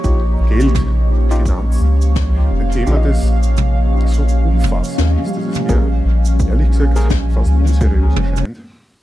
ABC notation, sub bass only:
X:1
M:4/4
L:1/8
Q:"Swing 16ths" 1/4=85
K:Bbdor
V:1 name="Sub bass" clef=bass
B,,, B,,,4 D,,2 F,,, | B,,, B,,,4 F,,, E,, z | B,,, B,,,4 D,,2 F,,, |]